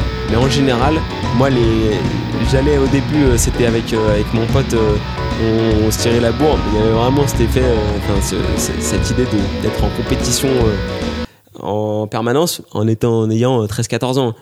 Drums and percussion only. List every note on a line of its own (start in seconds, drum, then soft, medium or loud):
0.00 kick loud
0.00 ride medium
0.28 ride medium
0.41 snare loud
0.41 ride medium
0.69 ride medium
0.82 kick loud
0.82 snare soft
0.82 ride medium
1.10 ride medium
1.23 snare loud
1.23 ride medium
1.50 ride medium
1.64 kick loud
1.64 ride medium
1.91 ride medium
2.04 snare loud
2.04 ride medium
2.32 ride medium
2.45 kick loud
2.45 ride medium
2.73 ride medium
2.86 snare loud
2.86 ride medium
3.13 ride medium
3.26 kick loud
3.26 ride medium
3.54 ride medium
3.67 snare loud
3.67 ride medium
3.95 ride medium
4.08 kick loud
4.08 ride medium
4.35 ride medium
4.49 snare loud
4.49 ride medium
4.76 ride medium
4.89 kick loud
4.89 ride medium
5.18 ride medium
5.31 snare loud
5.31 ride medium
5.58 ride medium
5.71 kick loud
5.71 snare soft
5.71 ride medium
5.99 ride medium
6.12 snare loud
6.12 ride medium
6.39 ride medium
6.53 kick loud
6.53 snare medium
6.67 snare medium
6.94 high tom medium
7.08 high tom medium
7.34 kick loud
7.34 mid tom medium
7.48 mid tom medium
7.75 floor tom medium
7.89 floor tom loud
8.02 floor tom medium
8.16 kick loud
8.16 ride medium
8.44 ride medium
8.57 snare loud
8.57 ride medium
8.84 ride medium
8.98 kick loud
8.98 ride medium
9.25 ride medium
9.38 snare loud
9.38 ride medium
9.66 ride medium
9.79 kick loud
9.79 ride medium
10.07 ride medium
10.20 snare loud
10.20 ride medium
10.47 ride medium
10.61 kick loud
10.61 ride medium
10.88 ride medium
11.02 snare loud
11.02 ride medium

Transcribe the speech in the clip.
Mais en général, moi, les... j'allais au début, c'était avec, avec mon pote, on, se tirait la bourre, mais il y avait vraiment cet effet, cette idée d'être en compétition en permanence en, étant, en ayant euh, 13-14 ans.